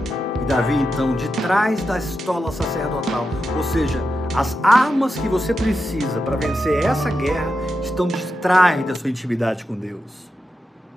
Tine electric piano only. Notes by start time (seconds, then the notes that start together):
Already playing: E3 A3 B3 C4 D#4 E4 G4
0.10 E3 A3 B3 C4 G4
0.52 F3 A3 C4 E4 G4
2.63 F3 A3 C4 E4 G4
3.48 F3 A3 C4 E4 F#4
3.56 G4
5.16 F3 A3 C4 E4 A4
6.01 F3 A3 C4 E4 G4
6.86 A3 C4 D4 D#4 F#4
7.28 G3 A3 C4 E4 G4
7.37 A4
8.55 G3 A3 C4 E4 A4
8.63 A4